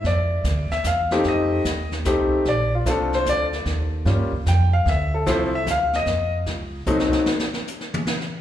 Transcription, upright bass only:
X:1
M:3/4
L:1/8
Q:"Swing" 1/4=150
K:F
V:1 name="Upright bass" clef=bass
F,,2 D,, z E,,2 | F,,2 _E,,2 C,, z | B,,,2 C,,2 D,,2 | _E,,2 (3G,, E,, _D,, F,,2 |
D,,2 C,,2 D,,2 | F,,2 ^C,,2 =C,, z | [K:Bbm] z6 |]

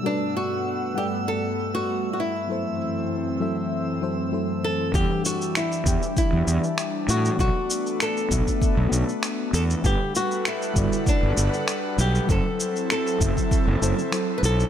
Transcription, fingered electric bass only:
X:1
M:4/4
L:1/16
Q:1/4=98
K:Em
V:1 name="Fingered electric bass" clef=bass
z16 | z16 | E,, z4 z E,, z2 E,, E,, z3 A,, z | B,,, z4 z B,,, z2 B,,, B,,, z3 E,, z |
G,,, z4 z G,,, z2 G,,, G,,, z3 B,,, z | F,,, z4 z F,,, z2 F,,, F,,, z3 B,,, z |]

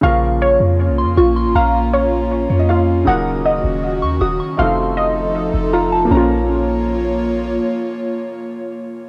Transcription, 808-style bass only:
X:1
M:4/4
L:1/16
Q:1/4=158
K:Bbm
V:1 name="808-style bass" clef=bass
B,,,6 F,,3 C,,3/2 F,,3/2 B,,,3 =A,,, | B,,,8- B,,,2 F,,6 | E,,,6 E,,,4 E,,2 E,,,2 z2 | F,,,8- F,,,2 F,,,6 |
B,,,16 | z16 |]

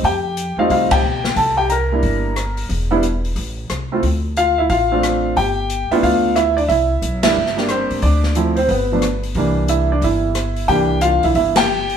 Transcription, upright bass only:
X:1
M:4/4
L:1/8
Q:"Swing" 1/4=180
K:Cmix
V:1 name="Upright bass" clef=bass
F,,3 E,, C,,2 =B,,,2 | C,,4 G,,,4 | E,,,4 A,,,2 C,,2 | D,,4 A,,,4 |
G,,,3 z D,,4 | C,,2 =B,,,2 G,,,3 A,, | D,,4 G,,,4 | C,,4 G,,,4 |
C,,3 =B,,, G,,,4 |]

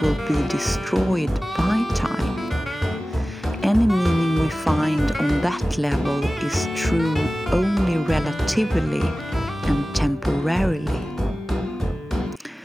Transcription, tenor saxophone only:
X:1
M:4/4
L:1/8
Q:1/4=194
K:Gmix
V:1 name="Tenor saxophone"
D _B, G, G,4 z | z G4 E G E | D D2 z4 z | z G4 E G E |
D D2 z4 G | A E A3 B A2 | F E F2 E D2 B, | C _B,2 D E G3- |
G z6 z | z8 |]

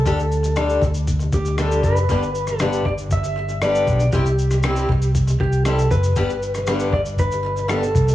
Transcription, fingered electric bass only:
X:1
M:4/4
L:1/8
Q:1/4=118
K:G
V:1 name="Fingered electric bass" clef=bass
D,,3 D,,2 D,,2 F,,, | G,,,3 G,,, G,,,3 B,,, | C,,3 C,,2 C,,2 F,,, | G,,,3 G,,, G,,,3 C,, |]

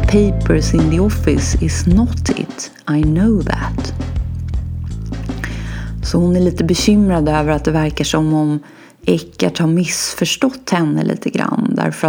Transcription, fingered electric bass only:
X:1
M:4/4
L:1/8
Q:"Swing 16ths" 1/4=80
K:Ephr
V:1 name="Fingered electric bass" clef=bass
A,,,2 E,,,4 z2 | A,,,2 E,,,3 A,,,3 | E,,,2 B,,,4 z2 | E,,,2 B,,,3 E,,, E,,,2 |]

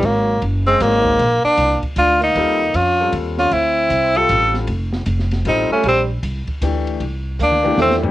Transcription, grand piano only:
X:1
M:3/4
L:1/8
Q:"Swing" 1/4=155
K:Bblyd
V:1 name="Grand piano"
z4 [B,_E_Ac]2 | z6 | [G,CFA] z2 [G,CFA]3 | z3 [G,CFA]3 |
z4 [G,CFA]2 | z4 [E,A,DG]2 | z3 [E,A,DG]2 [F,,E,A,DG] |]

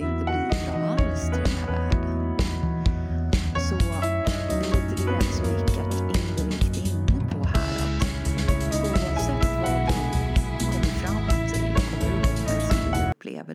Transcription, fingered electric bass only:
X:1
M:4/4
L:1/8
Q:1/4=128
K:E
V:1 name="Fingered electric bass" clef=bass
E,,2 E,, E, E,, E,, z E,, | E,,2 E,, E, E,, E,, z E,, | F,,2 F,, F, F,, F,, F,, F,, | F,,2 F,, F, F,, F,, F,, F,, |
C,, C,, C,, C,, C,, C,, C,, ^A,,, | B,,, B,,, z B,,, B,,, B,,, B,,, G,,, | A,,, A,,, A,,, A,,, A,,, A,,, A,,, ^E,,, |]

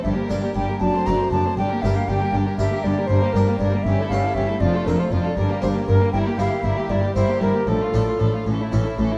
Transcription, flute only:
X:1
M:6/8
L:1/16
Q:3/8=79
K:Gdor
V:1 name="Flute"
e2 d2 g2 a2 b2 a2 | g2 e f g4 e2 d2 | [K:Dm] c2 B2 d2 e2 f2 e2 | d2 B c d4 c2 B2 |
g2 f2 e2 d2 c2 B2 | A6 z6 |]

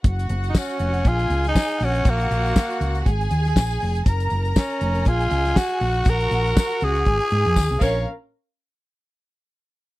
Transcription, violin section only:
X:1
M:4/4
L:1/8
Q:"Swing 16ths" 1/4=120
K:Gblyd
V:1 name="Violin section"
[Gg]4 [Aa]3 [Gg]- | [Gg]4 [Aa]4 | [Bb]4 [Aa]3 [Gg]- | [Gg]4 [Aa]3 [DBf] |
z8 |]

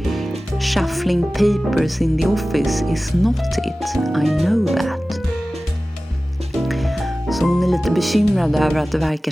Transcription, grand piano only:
X:1
M:3/4
L:1/8
Q:"Swing" 1/4=139
K:Ab
V:1 name="Grand piano"
z2 G _F =F G | A C z4 | z3 _f =f a | _g e _c d =c _c |
B2 z4 | z =e g b c' a- | a2 z4 |]
V:2 name="Grand piano"
[F,B,EG] z4 z | z [A,B,=EG] z2 [A,B,EG]2 | [F,B,EG] z4 z | [C,F,B,E] z2 [C,F,B,C] z2 |
z6 | [G,B,D=E] z2 [G,B,DE] z2 | [F,B,EA] z2 [F,B,EB] z2 |]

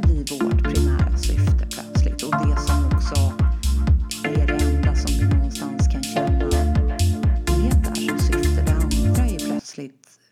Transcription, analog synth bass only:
X:1
M:4/4
L:1/16
Q:"Swing 16ths" 1/4=125
K:Dm
V:1 name="Analog synth bass" clef=bass
D,, z4 z D,,2 C,,2 A,,, G,, z4 | z6 D,,2 C,, z F,, z3 C,,2 | D,, z4 z D,,2 C,,2 A,,, G,, z4 | z6 D,,2 C,, z F,, z3 C,,2 |
D,, z4 z D,,2 C,,2 A,,, G,, z4 |]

